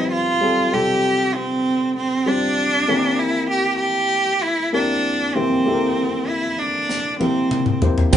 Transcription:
Already playing: upright piano C3 F3 G3 C4 F4 G4 B4 C5, cello E4
0.12 cello F4
0.41 upright piano G3 C4 F4 G4 A4
0.72 upright piano C3 G3 C4 F4 G4 A4, cello G4
1.35 cello C4
1.97 cello C4
2.26 upright piano G3 C4 F4 G4 C5, cello D4
2.88 upright piano E3 A#3 C4 E4 G4 A#4
3.19 cello E4
3.50 cello G4
3.79 cello G4
4.43 cello E4
4.73 upright piano A#3 C4 E4 G4 A#4, cello D4
5.35 upright piano E3 A#3 C4 E4 G4 C5, cello C4
5.66 upright piano A#3 C4 E4 G4 A4
5.74 upright piano A#4
6.28 cello E4
6.59 cello D4
6.89 snare
7.20 upright piano A#3 C4 E4 G4 A#4, cello C4, high tom
7.51 mid tom
7.66 mid tom
7.82 upright piano A#3 C4 E4 G4 C5, floor tom
7.98 floor tom
8.12 fm bass F1, upright piano C3 G3 C4 F4 G4, cello C4, steel-string acoustic guitar C4, kick, ride

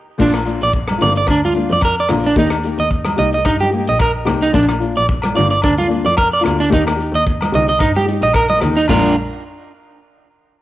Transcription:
0.18 double bass A#1, steel-string acoustic guitar F3 A#3 D4 F4, clean electric guitar D4, kick, crash
0.34 cross-stick, low agogo
0.45 steel-string acoustic guitar A#3 D4 F4, closed hi-hat
0.61 double bass A#1, clean electric guitar D5, closed hi-hat
0.72 kick, closed hi-hat
0.88 cross-stick, high conga, low agogo
0.98 double bass G1, steel-string acoustic guitar A#3 D4 F4, clean electric guitar D5, closed hi-hat
1.03 low conga
1.15 clean electric guitar D5, closed hi-hat
1.27 double bass D2, clean electric guitar D4, kick, cross-stick, closed hi-hat, low agogo
1.45 clean electric guitar F4, high conga
1.54 steel-string acoustic guitar A#3 D4 F4, closed hi-hat
1.69 double bass F2, clean electric guitar D5, closed hi-hat
1.81 clean electric guitar A#4, kick, cross-stick, closed hi-hat, low agogo
2.00 clean electric guitar D5
2.09 double bass A#1, steel-string acoustic guitar A#3 D4 F4, cross-stick, closed hi-hat, low conga, low agogo
2.24 clean electric guitar D4, closed hi-hat
2.35 double bass D#2, steel-string acoustic guitar D#3 A#3 D#4 G4, clean electric guitar D#4, kick, closed hi-hat
2.50 cross-stick, low agogo
2.63 steel-string acoustic guitar A#3 D#4 G4, closed hi-hat
2.78 double bass D#2, clean electric guitar D#5, closed hi-hat
2.90 kick, closed hi-hat
3.05 cross-stick, high conga, low agogo
3.17 double bass C2, steel-string acoustic guitar A#3 D#4 G4, clean electric guitar D#5, closed hi-hat
3.33 clean electric guitar D#5, closed hi-hat
3.45 double bass G2, clean electric guitar D#4, kick, cross-stick, closed hi-hat, low agogo
3.61 clean electric guitar G4, high conga
3.71 steel-string acoustic guitar A#3 G4, muted steel-string acoustic guitar stroke, closed hi-hat
3.88 double bass A#1, clean electric guitar D#5, closed hi-hat
3.99 clean electric guitar A#4, kick, cross-stick, closed hi-hat, low agogo
4.25 double bass C2, steel-string acoustic guitar A#3 D#4 G4, cross-stick, closed hi-hat, low conga, low agogo
4.41 clean electric guitar D#4, closed hi-hat
4.52 double bass A#1, steel-string acoustic guitar F3 A#3 D4 F4, clean electric guitar D4, kick, closed hi-hat
4.69 cross-stick, low agogo
4.80 steel-string acoustic guitar A#3 D4 F4, closed hi-hat
4.96 double bass A#1, clean electric guitar D5, closed hi-hat
5.09 kick, closed hi-hat
5.22 cross-stick, high conga, low agogo
5.34 double bass G1, steel-string acoustic guitar A#3 D4 F4, clean electric guitar D5, closed hi-hat, low conga
5.51 clean electric guitar D5, closed hi-hat
5.62 double bass D2, clean electric guitar D4, kick, cross-stick, closed hi-hat, low agogo
5.78 clean electric guitar F4, high conga
5.88 steel-string acoustic guitar A#3 D4 F4, closed hi-hat
6.05 double bass F2, clean electric guitar D5, closed hi-hat
6.17 clean electric guitar A#4, kick, cross-stick, closed hi-hat, low agogo
6.33 clean electric guitar D5
6.41 double bass D2, steel-string acoustic guitar A#3 D4 F4, low agogo
6.45 cross-stick, closed hi-hat, low conga
6.60 clean electric guitar D4, closed hi-hat
6.69 double bass D#2, steel-string acoustic guitar A#3 D#4 G4, kick, closed hi-hat
6.74 clean electric guitar D#4
6.87 cross-stick, low agogo
6.96 steel-string acoustic guitar D#4 G4, closed hi-hat
7.13 double bass D#2, clean electric guitar D#5, closed hi-hat
7.26 kick, closed hi-hat
7.41 cross-stick, high conga, low agogo
7.52 double bass C2, steel-string acoustic guitar D#4 G4, clean electric guitar D#5, closed hi-hat, low conga
7.69 clean electric guitar D#5, closed hi-hat
7.79 double bass G2, clean electric guitar D#4, kick, cross-stick, closed hi-hat, low agogo
7.96 clean electric guitar G4, high conga
8.06 steel-string acoustic guitar D#4 G4, closed hi-hat
8.22 double bass A#1, clean electric guitar D#5, closed hi-hat
8.34 clean electric guitar A#4, kick, cross-stick, closed hi-hat, low agogo
8.50 clean electric guitar D#5, high conga
8.61 double bass D#2, steel-string acoustic guitar D#4 G4, cross-stick, closed hi-hat, low conga, low agogo
8.77 clean electric guitar D#4, closed hi-hat
8.88 double bass A#1, steel-string acoustic guitar F3 A#3 D4, clean electric guitar D4 F4 A#4, kick, floor tom, high conga, low agogo

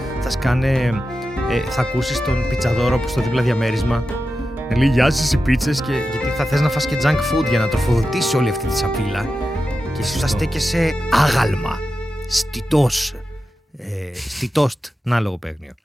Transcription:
Already playing: upright bass F1, kora D#3 A#3 D4 F4 A4 A#4 C5, cello A#4
0.01 kora G4, djembe slap, djembe tone
0.10 kora D#4
0.15 upright bass G1, kora F4 G4, djembe slap
0.25 kora G4
0.32 upright bass F1, kora G4
0.40 kora F4
0.45 upright bass F1, kora F3, djembe slap, djembe tone, djembe bass
0.62 djembe slap
0.75 upright bass C2, kora A#4, djembe slap
0.92 kora C4 F4, djembe tone
1.07 cello F4
1.23 kora F4
1.36 upright bass F1, kora C4, cello G4, djembe tone, djembe bass
1.54 cello A4, djembe slap
1.67 kora C4, cello C5, djembe slap
1.84 kora D5
1.98 cello C5, djembe tone
2.14 kora F3, cello D5, djembe slap, djembe bass
2.28 upright bass F1, kora F4, cello C5
2.44 djembe slap, djembe tone
2.58 upright bass F1, kora G4 A4, djembe slap
2.75 kora F4
2.88 upright bass F1, kora D#3, cello A#4, djembe slap, djembe tone, djembe bass
3.05 djembe slap
3.18 upright bass A#1, cello A#4, kora A5, djembe slap
3.34 kora A#3 D#4, djembe tone
3.66 kora D#4
3.79 upright bass F1, kora A#3, djembe tone, djembe bass
3.96 djembe slap
4.09 kora A#3, djembe slap
4.27 kora C5
4.39 djembe tone
4.56 kora D#3, djembe slap
4.71 upright bass F1, kora D#4
4.87 djembe slap, djembe tone
5.01 upright bass F1, kora F4 G4, djembe slap
5.18 kora D#4
5.31 upright bass F1, kora F3, djembe slap, djembe tone, djembe bass
5.48 djembe slap
5.61 upright bass C2, kora A#4, djembe slap
5.78 kora C4 F4, djembe tone
5.92 cello A4
6.09 kora F4
6.21 upright bass F1, kora C4, cello C5, djembe tone, djembe bass
6.40 djembe slap
6.51 kora C4, cello C5, djembe slap
6.69 kora D5
6.83 djembe tone
6.99 kora F3, djembe slap, djembe bass
7.13 upright bass F1, kora F4, cello D5
7.30 djembe slap, djembe tone
7.43 upright bass F1, kora G4 A4, cello C5, djembe slap
7.60 kora F4
7.73 upright bass F1, kora D#3, cello A#4, djembe tone, djembe bass
8.03 upright bass A#1, cello G4, kora A4, djembe slap
8.20 kora A#3 D#4, djembe slap, djembe tone
8.51 kora D#4, djembe slap
8.64 upright bass F1, kora A#3, cello G4, djembe slap, djembe tone, djembe bass
8.94 kora A#3, cello F4, djembe slap
9.10 kora C5
9.24 cello G4, djembe tone
9.41 kora D#3, djembe bass
9.55 upright bass F1, kora D#4, cello A#4
9.67 cello C5, djembe slap, djembe tone
9.80 cello A#4
9.85 upright bass F1, kora F4 G4, djembe slap
10.02 kora D#4, djembe slap
10.15 upright bass F1, kora F3, cello A4, djembe bass
10.19 kora F4
10.23 kora F5

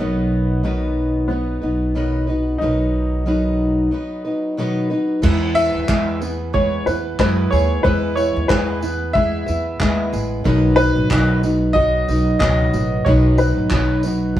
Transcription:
Already playing: upright piano B3
0.00 upright bass B1, steel-string acoustic guitar B2 D#3 F#3 B3 D#4 B4
0.63 steel-string acoustic guitar B2 D#3 F#3 B3 D#4 B4
1.28 steel-string acoustic guitar F#3 B3 D#4, upright piano B3
1.32 steel-string acoustic guitar B4
1.61 upright bass B1, steel-string acoustic guitar F#3 B3 D#4 B4
1.95 steel-string acoustic guitar B2 D#3 F#3 B3 D#4 B4
2.27 steel-string acoustic guitar F#3 B3 D#4 B4
2.58 upright bass B1, steel-string acoustic guitar B2 D#3 F#3 B3, upright piano D#4
2.63 steel-string acoustic guitar D#4 B4
3.26 steel-string acoustic guitar B2 D#3 F#3 B3 D#4 B4
3.91 steel-string acoustic guitar F#3 B3 D#4 B4
4.25 steel-string acoustic guitar F#3 B3 D#4 B4
4.57 steel-string acoustic guitar B2 D#3 F#3 B3 D#4 B4
4.90 steel-string acoustic guitar F#3 B3 D#4 B4
5.22 upright bass E2, steel-string acoustic guitar E3 G#3 B3 E4 B4, nylon-string guitar E3, kick, crash
5.55 nylon-string guitar E4, upright piano E5, tambourine
5.75 upright bass D#2
5.88 upright bass E2, steel-string acoustic guitar E3 G#3 B3 E4 B4, nylon-string guitar G#4, kick, clap
6.21 nylon-string guitar B3, steel-string acoustic guitar B3 E4 B4, tambourine
6.53 steel-string acoustic guitar G#3 B3 E4 B4, nylon-string guitar G#4, upright piano C#5, kick
6.86 upright bass E2, steel-string acoustic guitar B3 E4 B4, nylon-string guitar E4, upright piano B4, tambourine
7.19 upright bass F#2, steel-string acoustic guitar G#3 B3 E4 B4, nylon-string guitar B3, upright piano B4, kick, clap
7.51 upright bass D#2, nylon-string guitar G#4, upright piano C#5, tambourine
7.83 upright bass E2, steel-string acoustic guitar E3 G#3 B3 E4 B4, upright piano B4, kick
8.16 nylon-string guitar E4, upright piano C#5, tambourine
8.36 upright bass D#2
8.48 upright bass E2, steel-string acoustic guitar E3 G#3 B3 E4 B4, nylon-string guitar G#4, upright piano B4, kick, clap
8.81 nylon-string guitar B3, steel-string acoustic guitar B3 E4 B4, tambourine
9.13 steel-string acoustic guitar G#3 B3 E4, nylon-string guitar G#4, upright piano E5, kick
9.18 steel-string acoustic guitar B4
9.46 upright bass E2, steel-string acoustic guitar B3 E4 B4, nylon-string guitar E4, tambourine
9.80 upright bass D#2, steel-string acoustic guitar G#3 B3 E4 B4, nylon-string guitar B3, kick, clap
10.13 upright bass A1, nylon-string guitar G#4, tambourine
10.44 upright bass B1, steel-string acoustic guitar B2 D#3 F#3 B3 D#4 B4, nylon-string guitar F#3, kick
10.76 nylon-string guitar D#4, upright piano B4, tambourine
10.96 upright bass A1
11.10 upright bass B1, steel-string acoustic guitar B2 D#3 F#3 B3 D#4 B4, nylon-string guitar F#4, kick, clap
11.43 steel-string acoustic guitar F#3 B3 D#4 B4, nylon-string guitar B3, tambourine
11.73 steel-string acoustic guitar F#3, nylon-string guitar F#4, upright piano D#5, kick
11.77 steel-string acoustic guitar B3 D#4 B4
12.08 upright bass B1, steel-string acoustic guitar B3 D#4 B4, nylon-string guitar D#4, tambourine
12.12 steel-string acoustic guitar F#3
12.39 upright bass C#2, steel-string acoustic guitar B2 D#3 F#3 B3 D#4 B4, nylon-string guitar B3, upright piano D#5, kick, clap
12.73 upright bass A1, nylon-string guitar F#4, tambourine
13.05 upright bass B1, steel-string acoustic guitar B2 D#3 F#3 B3 D#4 B4, nylon-string guitar F#3, upright piano C#5, kick
13.38 nylon-string guitar D#4, upright piano B4, tambourine
13.57 upright bass A1
13.70 upright bass B1, steel-string acoustic guitar B2 D#3 F#3 B3 D#4 B4, nylon-string guitar F#4, kick, clap
14.03 nylon-string guitar B3, steel-string acoustic guitar B3 D#4 B4, tambourine
14.07 steel-string acoustic guitar F#3
14.36 steel-string acoustic guitar F#3, nylon-string guitar F#4, kick

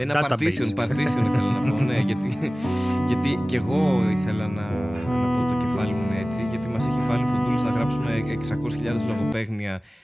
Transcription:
0.57 felt piano G2
0.91 felt piano D3, cello B3
1.26 felt piano G2
1.60 felt piano D3, cello A3
1.97 cello G3
2.31 cello A3
2.64 felt piano F#2, cello B3
2.98 felt piano D3
3.33 felt piano F#2
3.67 felt piano D3, cello F#3
4.71 felt piano E2
5.05 felt piano B2, cello B3
5.40 felt piano E3
5.74 felt piano G3, cello A3
6.77 felt piano D2, cello B3
7.12 felt piano B2
7.47 felt piano D3
7.81 felt piano D2
8.16 felt piano A2
8.50 felt piano D3
8.85 felt piano G2, cello A3
9.21 felt piano D3

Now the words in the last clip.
Ένα Database. partition, partition ήθελα να πω, ναι, γιατί, γιατί και εγώ ήθελα να, να πω το κεφάλι μου είναι έτσι, γιατί μας έχει βάλει ο Φουντούλης να γράψουμε 600.000 λογοπαίγνια